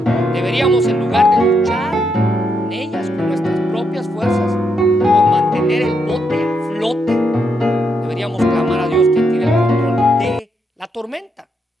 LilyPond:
<<
  \new Staff \with { instrumentName = "Nylon-string guitar" } { \time 4/4 \key ees \minor \tempo 4 = 115 f'4 fis'4 aes'8 fis'8 ais'8 a'8~ | a'4. r2 r8 | f'4 ges'8 aes'4 ges'8 bes'8 ces''8~ | ces''4. r2 r8 |
f'8 f'8 ges'4 f'4 aes'8 ces''8 | }
  \new Staff \with { instrumentName = "Nylon-string guitar" } { \time 4/4 \key ees \minor << { <dis ais cis'>4. <dis ais cis'>4 <dis ais cis'>4. | <g cis' fis'>4 r8 <g cis' fis'>4 <g cis' fis'>4. | <ges ces' ees'>4. <ges ces' ees'>4 <ges ces' ees'>4. | <d' gis'>4. <ais d' gis'>4 <ais d' gis'>4. |
<bes des' ges'>4. <bes des' ges'>4 <bes des' ges'>4. | } \\ { b,2 fis,2 | a,2 e2 | aes,2 ees2 | e2 b,2 |
ees2 bes,2 | } >> }
>>